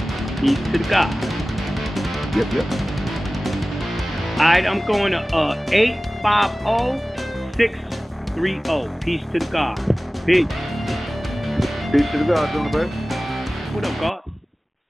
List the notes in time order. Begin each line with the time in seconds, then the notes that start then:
0.00 D2 A2
0.09 E1 E2 B2, kick, crash
0.19 D1 D2 A2, kick
0.28 D1 D2 A2, kick
0.37 D1 D2 A2, kick
0.46 D1 D2 A2, snare, crash
0.56 D1 D2 A2, kick
0.65 D1 D2 A2, kick
0.74 D1 D2 A2, kick
0.82 D1 D2 A2, kick, crash
0.92 A1 A2 E3, kick
1.01 D1 D2 A2, kick
1.12 D1 D2 A2, kick
1.20 D1 D2 A2, snare, crash
1.30 A#1 A#2 F3, kick
1.39 D1 D2 A2, kick
1.49 D1 D2 A2, kick
1.58 G1 G2 D3, kick, crash
1.67 G1 G2 D3, kick
1.77 D2 D3 A3, kick
1.86 G1 G2 D3, kick
1.95 G1 G2 D3, snare, crash
2.04 F2 F3 C4, kick
2.14 D2 D3 A3, kick
2.23 G1 G2 D3, kick
2.32 C2 C3 G3, kick, crash
2.42 G1 G2 D3, kick
2.51 A#1 A#2 F3, kick
2.60 G1 G2 D3, kick
2.69 G1 G2 D3, snare, crash
2.77 G1 G2 D3, kick
2.87 G1 G2 D3, kick
2.95 G1 G2 D3, kick
3.06 A1 A2 E3, kick, crash
3.15 G1 G2 D3, kick
3.25 G1 G2 D3, kick
3.33 G1 G2 D3, kick
3.42 G1 G2 D3, snare, crash
3.52 G1 G2 D3, kick
3.61 G1 G2 D3, kick
3.72 G1 G2 D3
3.80 A#1 A#2 F3 A#3, kick
3.99 F2 F3 C4, kick
4.08 G1 G2 D3
4.18 A1 A2 E3 A3, mid tom
4.36 D#2 D#3 A#3 D#4, snare
4.54 D1 F5, kick, crash
4.72 D1, open hi-hat
4.91 D1 E5, snare, open hi-hat
5.09 D1 D5, open hi-hat
5.26 G1 D5, kick, open hi-hat
5.48 D2, snare, open hi-hat
5.66 D1, snare, open hi-hat
5.83 F1 F5, open hi-hat
6.04 D1, kick, open hi-hat
6.22 D1, open hi-hat
6.39 D1 E5, snare, open hi-hat
6.59 C2, open hi-hat
6.68 D5
6.76 C2 D5, kick, open hi-hat
6.96 D1, open hi-hat
7.15 D1 C5, snare, open hi-hat
7.34 C2, open hi-hat
7.53 D1, kick, open hi-hat
7.72 D1, open hi-hat
7.90 D1, snare, open hi-hat
8.09 D1, open hi-hat
8.27 G1, kick, open hi-hat
8.46 D2, open hi-hat
8.64 D1, snare, open hi-hat
8.82 F1, open hi-hat
9.01 D1, kick, open hi-hat
9.20 D1, open hi-hat
9.39 D1, snare, open hi-hat
9.58 C2, open hi-hat
9.77 C2, kick, snare
9.95 E1, snare
10.14 F1, snare
10.32 A1, snare
10.50 D1 D2 A2 D3 F5, kick, open hi-hat
10.68 D1 D2 A2, open hi-hat
10.87 D1 D2 A2 D3, snare, open hi-hat
11.06 D1 D2 A2 D5, open hi-hat
11.24 G1 D2 A2 D5, kick, open hi-hat
11.42 D2 A2, open hi-hat
11.61 D1 D2 A2 D3, snare, open hi-hat
11.80 F1 D2 A2 F5, open hi-hat
11.98 D1 D2 A2 D3, kick, open hi-hat
12.16 D1 D2 A2, open hi-hat
12.35 D1 D2 A2 D3 G5, snare, open hi-hat
12.54 C2 D2 A2, open hi-hat
12.65 F5
12.72 C2 D2 A2 A5, kick, open hi-hat
12.91 D1 D2 A2, open hi-hat
13.10 A#1 D2 A2 D3 G5, snare, open hi-hat
13.28 C2 C3 G3 C4, open hi-hat
13.46 D1 D2 A2 D3, kick, open hi-hat
13.65 D1 D2 A2, open hi-hat
13.83 D1 D2 A2 D3, snare, open hi-hat
14.02 D1 D2 A2, open hi-hat